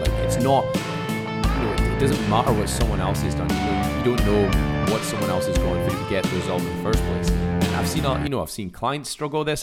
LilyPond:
<<
  \new Staff \with { instrumentName = "Lead electric guitar" } { \time 4/4 \key d \phrygian \tempo 4 = 87 c''4 a'8. a'16 a'4. r8 | r4 fis''8 d''8 ees''8 d''8 d''8 c''8~ | c''8 a'2. r8 | }
  \new Staff \with { instrumentName = "Clean electric guitar" } { \clef bass \time 4/4 \key d \phrygian <a, e a>8 <a, e>8 <a, e>8 <a, e a>8 <a, e>8 <a, e a>8 <a, e>8 <a, e>8 | <d a d'>8 <d a>8 <d a>8 <d a d'>8 <d a>8 <d a d'>8 <d a>8 <d a>8 | <f, c f>8 <f, c>8 <f, c>8 <f, c f>8 <f, c>8 <f, c f>8 <f, c>8 <f, c>8 | }
  \new Staff \with { instrumentName = "Picked electric bass" } { \clef bass \time 4/4 \key d \phrygian a,,8 r4. a,,8 a,,4 c,8 | d,2 a,,8 d,8 r4 | f,8 r4. f,8 f,4 d,8 | }
  \new DrumStaff \with { instrumentName = "Drums" } \drummode { \time 4/4 <hh bd>8 hh8 <hh sn>8 hh8 <hh bd>8 <hh bd>8 <hh sn>8 hh8 | <hh bd>8 hh8 <hh sn>8 hh8 <hh bd>8 <hh bd>8 <hh sn>8 hh8 | <hh bd>8 hh8 <hh sn>8 hh8 <hh bd>8 <hh bd>8 <hh sn>8 hh8 | }
>>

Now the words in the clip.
Like it's not you know, it, it, doesn't matter what someone else has done. You know, you, you don't know what someone else has gone through to get the result in the first place. And I've seen, you know, I've seen clients struggle with this.